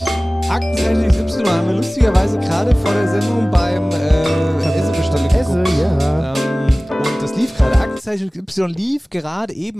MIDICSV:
0, 0, Header, 1, 5, 480
1, 0, Start_track
1, 0, Key_signature, 1, "major"
1, 0, Tempo, 697674
1, 527, Time_signature, 4, 2, 24, 8
1, 5510, End_track
2, 0, Start_track
2, 0, Title_t, "Vibraphone"
2, 0, Program_c, 0, 11
2, 38, Note_on_c, 0, 79, 108
2, 424, Note_on_c, 0, 74, 78
2, 435, Note_off_c, 0, 79, 0
2, 1359, Note_off_c, 0, 74, 0
2, 2462, Note_on_c, 0, 74, 94
2, 2948, Note_on_c, 0, 76, 85
2, 2949, Note_off_c, 0, 74, 0
2, 3051, Note_off_c, 0, 76, 0
2, 3188, Note_on_c, 0, 76, 93
2, 5510, Note_off_c, 0, 76, 0
2, 5510, End_track
3, 0, Start_track
3, 0, Title_t, "Grand piano"
3, 0, Program_c, 1, 0
3, 0, Note_on_c, 1, 55, 64
3, 0, Note_on_c, 1, 59, 59
3, 0, Note_on_c, 1, 62, 63
3, 0, Note_on_c, 1, 64, 56
3, 0, Note_on_c, 1, 74, 76
3, 204, Note_off_c, 1, 55, 0
3, 204, Note_off_c, 1, 59, 0
3, 207, Note_off_c, 1, 62, 0
3, 209, Note_off_c, 1, 64, 0
3, 211, Note_off_c, 1, 74, 0
3, 516, Note_on_c, 1, 57, 66
3, 521, Note_on_c, 1, 60, 58
3, 525, Note_on_c, 1, 62, 60
3, 529, Note_on_c, 1, 67, 57
3, 535, Note_on_c, 1, 72, 68
3, 805, Note_off_c, 1, 57, 0
3, 808, Note_off_c, 1, 60, 0
3, 810, Note_off_c, 1, 62, 0
3, 812, Note_off_c, 1, 67, 0
3, 815, Note_off_c, 1, 72, 0
3, 899, Note_on_c, 1, 57, 69
3, 903, Note_on_c, 1, 60, 66
3, 906, Note_on_c, 1, 62, 61
3, 912, Note_on_c, 1, 67, 69
3, 916, Note_on_c, 1, 72, 77
3, 1254, Note_off_c, 1, 57, 0
3, 1256, Note_off_c, 1, 60, 0
3, 1258, Note_off_c, 1, 62, 0
3, 1261, Note_off_c, 1, 67, 0
3, 1263, Note_off_c, 1, 72, 0
3, 1376, Note_on_c, 1, 57, 84
3, 1379, Note_on_c, 1, 60, 71
3, 1384, Note_on_c, 1, 62, 68
3, 1389, Note_on_c, 1, 67, 74
3, 1392, Note_on_c, 1, 72, 89
3, 1483, Note_on_c, 1, 81, 57
3, 1488, Note_on_c, 1, 76, 46
3, 1489, Note_off_c, 1, 72, 0
3, 1619, Note_off_c, 1, 81, 0
3, 1622, Note_off_c, 1, 76, 0
3, 1626, Note_on_c, 1, 79, 64
3, 1629, Note_on_c, 1, 74, 58
3, 1721, Note_off_c, 1, 79, 0
3, 1723, Note_off_c, 1, 74, 0
3, 1729, Note_on_c, 1, 76, 68
3, 1733, Note_on_c, 1, 71, 52
3, 1862, Note_off_c, 1, 76, 0
3, 1864, Note_off_c, 1, 71, 0
3, 1869, Note_on_c, 1, 74, 63
3, 1870, Note_on_c, 1, 69, 59
3, 1950, Note_off_c, 1, 60, 0
3, 1957, Note_on_c, 1, 56, 88
3, 1960, Note_on_c, 1, 60, 82
3, 1961, Note_off_c, 1, 57, 0
3, 1965, Note_off_c, 1, 62, 0
3, 1966, Note_on_c, 1, 63, 84
3, 1968, Note_off_c, 1, 67, 0
3, 1970, Note_on_c, 1, 65, 85
3, 1973, Note_on_c, 1, 72, 96
3, 2097, Note_off_c, 1, 69, 0
3, 2097, Note_off_c, 1, 74, 0
3, 2363, Note_off_c, 1, 56, 0
3, 2364, Note_off_c, 1, 60, 0
3, 2368, Note_off_c, 1, 63, 0
3, 2369, Note_off_c, 1, 65, 0
3, 2371, Note_off_c, 1, 72, 0
3, 2437, Note_on_c, 1, 55, 69
3, 2442, Note_on_c, 1, 59, 62
3, 2445, Note_on_c, 1, 62, 63
3, 2450, Note_on_c, 1, 64, 62
3, 2457, Note_on_c, 1, 71, 77
3, 2726, Note_off_c, 1, 55, 0
3, 2728, Note_off_c, 1, 59, 0
3, 2730, Note_off_c, 1, 62, 0
3, 2732, Note_off_c, 1, 64, 0
3, 2736, Note_off_c, 1, 71, 0
3, 2816, Note_on_c, 1, 67, 71
3, 2823, Note_on_c, 1, 59, 67
3, 2827, Note_on_c, 1, 62, 58
3, 2830, Note_on_c, 1, 64, 67
3, 2834, Note_on_c, 1, 74, 80
3, 3173, Note_off_c, 1, 67, 0
3, 3176, Note_off_c, 1, 59, 0
3, 3178, Note_off_c, 1, 62, 0
3, 3180, Note_off_c, 1, 64, 0
3, 3182, Note_off_c, 1, 74, 0
3, 3299, Note_on_c, 1, 55, 66
3, 3303, Note_on_c, 1, 59, 64
3, 3309, Note_on_c, 1, 62, 63
3, 3312, Note_on_c, 1, 64, 68
3, 3315, Note_on_c, 1, 71, 73
3, 4040, Note_off_c, 1, 55, 0
3, 4042, Note_off_c, 1, 59, 0
3, 4045, Note_off_c, 1, 62, 0
3, 4046, Note_off_c, 1, 64, 0
3, 4048, Note_off_c, 1, 71, 0
3, 4359, Note_on_c, 1, 57, 77
3, 4366, Note_on_c, 1, 60, 67
3, 4368, Note_on_c, 1, 62, 70
3, 4375, Note_on_c, 1, 67, 64
3, 4377, Note_on_c, 1, 72, 87
3, 4647, Note_off_c, 1, 57, 0
3, 4650, Note_off_c, 1, 60, 0
3, 4652, Note_off_c, 1, 62, 0
3, 4655, Note_off_c, 1, 67, 0
3, 4656, Note_off_c, 1, 72, 0
3, 4741, Note_on_c, 1, 57, 85
3, 4745, Note_on_c, 1, 60, 71
3, 4749, Note_on_c, 1, 62, 82
3, 4754, Note_on_c, 1, 67, 78
3, 4757, Note_on_c, 1, 71, 101
3, 5095, Note_off_c, 1, 57, 0
3, 5097, Note_off_c, 1, 60, 0
3, 5099, Note_off_c, 1, 62, 0
3, 5102, Note_off_c, 1, 67, 0
3, 5103, Note_off_c, 1, 71, 0
3, 5221, Note_on_c, 1, 57, 78
3, 5225, Note_on_c, 1, 60, 74
3, 5230, Note_on_c, 1, 62, 77
3, 5233, Note_on_c, 1, 67, 81
3, 5239, Note_on_c, 1, 72, 96
3, 5510, Note_off_c, 1, 57, 0
3, 5510, Note_off_c, 1, 60, 0
3, 5510, Note_off_c, 1, 62, 0
3, 5510, Note_off_c, 1, 67, 0
3, 5510, Note_off_c, 1, 72, 0
3, 5510, End_track
4, 0, Start_track
4, 0, Title_t, "Bass clarinet"
4, 0, Program_c, 2, 71
4, 47, Note_on_c, 2, 39, 84
4, 503, Note_off_c, 2, 39, 0
4, 525, Note_on_c, 2, 38, 98
4, 888, Note_off_c, 2, 38, 0
4, 914, Note_on_c, 2, 45, 42
4, 952, Note_off_c, 2, 45, 0
4, 1008, Note_on_c, 2, 45, 98
4, 1296, Note_off_c, 2, 45, 0
4, 1483, Note_on_c, 2, 43, 88
4, 1941, Note_off_c, 2, 43, 0
4, 1971, Note_on_c, 2, 44, 95
4, 2425, Note_off_c, 2, 44, 0
4, 2444, Note_on_c, 2, 43, 103
4, 2808, Note_off_c, 2, 43, 0
4, 2826, Note_on_c, 2, 42, 39
4, 2866, Note_off_c, 2, 42, 0
4, 2932, Note_on_c, 2, 42, 92
4, 3386, Note_off_c, 2, 42, 0
4, 3406, Note_on_c, 2, 40, 83
4, 3863, Note_off_c, 2, 40, 0
4, 3890, Note_on_c, 2, 39, 94
4, 4345, Note_off_c, 2, 39, 0
4, 5510, End_track
5, 0, Start_track
5, 0, Title_t, "Drums"
5, 48, Note_on_c, 9, 37, 94
5, 49, Note_on_c, 9, 42, 88
5, 117, Note_off_c, 9, 37, 0
5, 117, Note_off_c, 9, 42, 0
5, 290, Note_on_c, 9, 42, 64
5, 359, Note_off_c, 9, 42, 0
5, 527, Note_on_c, 9, 42, 102
5, 596, Note_off_c, 9, 42, 0
5, 757, Note_on_c, 9, 36, 96
5, 771, Note_on_c, 9, 42, 79
5, 825, Note_off_c, 9, 36, 0
5, 840, Note_off_c, 9, 42, 0
5, 996, Note_on_c, 9, 42, 83
5, 1011, Note_on_c, 9, 37, 98
5, 1064, Note_off_c, 9, 42, 0
5, 1079, Note_off_c, 9, 37, 0
5, 1252, Note_on_c, 9, 42, 59
5, 1320, Note_off_c, 9, 42, 0
5, 1381, Note_on_c, 9, 36, 84
5, 1450, Note_off_c, 9, 36, 0
5, 1475, Note_on_c, 9, 42, 88
5, 1483, Note_on_c, 9, 36, 86
5, 1544, Note_off_c, 9, 42, 0
5, 1552, Note_off_c, 9, 36, 0
5, 1725, Note_on_c, 9, 42, 56
5, 1794, Note_off_c, 9, 42, 0
5, 1867, Note_on_c, 9, 36, 94
5, 1936, Note_off_c, 9, 36, 0
5, 1966, Note_on_c, 9, 37, 92
5, 1966, Note_on_c, 9, 42, 75
5, 2034, Note_off_c, 9, 37, 0
5, 2035, Note_off_c, 9, 42, 0
5, 2206, Note_on_c, 9, 42, 68
5, 2275, Note_off_c, 9, 42, 0
5, 2442, Note_on_c, 9, 42, 92
5, 2443, Note_on_c, 9, 36, 112
5, 2511, Note_off_c, 9, 42, 0
5, 2512, Note_off_c, 9, 36, 0
5, 2688, Note_on_c, 9, 42, 78
5, 2757, Note_off_c, 9, 42, 0
5, 2824, Note_on_c, 9, 36, 84
5, 2893, Note_off_c, 9, 36, 0
5, 2914, Note_on_c, 9, 42, 75
5, 2929, Note_on_c, 9, 37, 100
5, 2983, Note_off_c, 9, 42, 0
5, 2998, Note_off_c, 9, 37, 0
5, 3166, Note_on_c, 9, 46, 39
5, 3235, Note_off_c, 9, 46, 0
5, 3393, Note_on_c, 9, 42, 81
5, 3462, Note_off_c, 9, 42, 0
5, 3550, Note_on_c, 9, 37, 35
5, 3550, Note_on_c, 9, 42, 52
5, 3619, Note_off_c, 9, 37, 0
5, 3619, Note_off_c, 9, 42, 0
5, 3641, Note_on_c, 9, 42, 55
5, 3658, Note_on_c, 9, 36, 77
5, 3710, Note_off_c, 9, 42, 0
5, 3726, Note_off_c, 9, 36, 0
5, 3889, Note_on_c, 9, 37, 89
5, 3889, Note_on_c, 9, 42, 87
5, 3958, Note_off_c, 9, 37, 0
5, 3958, Note_off_c, 9, 42, 0
5, 4126, Note_on_c, 9, 42, 69
5, 4195, Note_off_c, 9, 42, 0
5, 4367, Note_on_c, 9, 42, 98
5, 4436, Note_off_c, 9, 42, 0
5, 4600, Note_on_c, 9, 36, 102
5, 4615, Note_on_c, 9, 42, 71
5, 4669, Note_off_c, 9, 36, 0
5, 4684, Note_off_c, 9, 42, 0
5, 4842, Note_on_c, 9, 42, 81
5, 4857, Note_on_c, 9, 37, 91
5, 4910, Note_off_c, 9, 42, 0
5, 4925, Note_off_c, 9, 37, 0
5, 5094, Note_on_c, 9, 46, 42
5, 5163, Note_off_c, 9, 46, 0
5, 5225, Note_on_c, 9, 36, 80
5, 5294, Note_off_c, 9, 36, 0
5, 5319, Note_on_c, 9, 42, 80
5, 5328, Note_on_c, 9, 36, 89
5, 5387, Note_off_c, 9, 42, 0
5, 5396, Note_off_c, 9, 36, 0
5, 5478, Note_on_c, 9, 37, 39
5, 5478, Note_on_c, 9, 42, 46
5, 5510, Note_off_c, 9, 37, 0
5, 5510, Note_off_c, 9, 42, 0
5, 5510, End_track
0, 0, End_of_file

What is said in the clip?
Aktenzeichen XY haben wir lustigerweise gerade vor der Sendung beim, äh, Beim- Essebestelle beim geguckt. Esse, ja. Ähm, und das lief gerade. Aktenzeichen XY lief gerade eben.